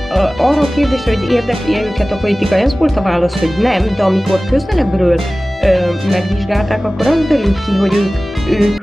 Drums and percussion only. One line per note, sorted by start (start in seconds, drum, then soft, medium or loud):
0.16 kick loud
0.16 closed hi-hat medium
0.51 snare soft
0.61 snare loud
0.61 closed hi-hat medium
0.84 kick medium
1.07 kick medium
1.07 closed hi-hat medium
1.52 snare loud
1.52 closed hi-hat medium
1.98 kick loud
1.98 closed hi-hat medium
2.43 snare loud
2.43 closed hi-hat medium
2.66 kick medium
2.89 kick loud
2.89 closed hi-hat medium
3.35 snare medium
3.35 closed hi-hat medium
3.80 kick loud
3.80 closed hi-hat medium
4.26 snare loud
4.26 closed hi-hat medium
4.49 kick medium
4.72 kick loud
4.72 closed hi-hat medium
5.18 snare medium
5.18 closed hi-hat medium
5.63 kick loud
5.63 closed hi-hat medium
5.99 snare soft
6.09 snare medium
6.09 closed hi-hat medium
6.32 kick medium
6.55 kick loud
6.55 closed hi-hat medium
7.01 snare loud
7.01 closed hi-hat medium
7.46 kick loud
7.46 closed hi-hat medium
7.91 snare loud
7.91 closed hi-hat medium
8.14 kick medium
8.37 kick loud
8.37 snare medium
8.60 snare medium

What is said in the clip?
arra a kérdésre, hogy érdekli-e őket a politika, ez volt a válasz, hogy nem, de amikor közelebbről megvizsgálták, akkor az derült ki, hogy ők ők